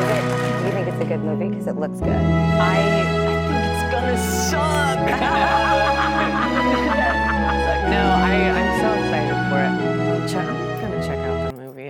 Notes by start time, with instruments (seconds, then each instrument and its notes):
Already playing: double bass section B1, harp B2 B3 E4 F#4, cello section D#3, french horn section B3, violin section F#4 D#5, viola section B4, oboe D#5, flute D#5
0.22 harp B3
0.47 french horn section A3, harp F#4
0.74 harp F#3
0.99 french horn section G#3, harp F#4
1.26 harp B3
1.51 french horn section F#3, harp F#4
1.77 harp F#3
2.02 timpani E2, double bass section E2, harp E3, cello section E3, french horn section G#3 E4, violin section G#4 E5, flute E5, oboe E5
2.27 harp E4
2.52 harp G#4
2.78 harp F#4
3.02 harp G#4, viola section G#4
3.27 harp E4
3.51 cello section G#3, harp G#4, violin section B4 G#5, flute G#5, oboe G#5
3.76 harp B3
4.00 cello section F#3, viola section F#4, harp G#4, violin section A4 F#5, flute F#5, oboe F#5
4.25 harp E4
4.48 cello section E3, violin section G#4 E5, harp G#4, flute E5, oboe E5
4.73 harp B3
4.96 double bass section C#2, harp C#3, cello section G#3, french horn section G#3 E4, viola section E4, violin section C#5 G#5, flute G#5, oboe G#5
5.22 harp C#4
5.46 harp E4
5.70 harp D#4
5.93 harp E4
6.17 harp C#4
6.40 cello section B3, harp E4, violin section D#5 B5, flute B5, oboe B5
6.64 harp G#3
6.89 cello section A3, harp E4, violin section C#5 A5, flute A5, oboe A5
7.13 harp C#4
7.36 cello section G#3, harp E4, violin section B4 G#5, flute G#5, oboe G#5
7.60 harp G#3
7.82 harp C#3, cello section F#3, french horn section A#3 E4, viola section F#4, violin section A#4 F#5, flute F#5, oboe F#5
8.07 harp A#3
8.30 harp E4
8.53 cello section A#3, harp D#4, violin section C#5 A#5, flute A#5, oboe A#5
8.77 double bass section B1, harp B2, cello section G#3, french horn section B3 E4, violin section B4 G#5, flute G#5, oboe G#5
9.04 harp B3
9.27 cello section F#3, harp E4, violin section A4 F#5, flute F#5, oboe F#5
9.54 harp D#4
9.78 harp B2, cello section E3, french horn section B3 G#4, violin section G#4 E5, viola section G#4, flute E5, oboe E5
10.06 harp A3
10.32 cello section D#3, violin section F#4 D#5, harp G#4, oboe D#5, flute D#5
10.61 harp F#4
10.88 double bass section E2, cello section E3, harp E3, french horn section B3 G#4, viola section G#4, violin section G#4 E5, flute E5, oboe E5
11.18 harp G#3
11.46 harp G#4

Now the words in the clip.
Is it? Do you think it's a good movie? Because it looks good. I I think it's gonna suck. That's gonna suck. No, I I'm so excited for it. I'll check. I'm gonna check out the movie.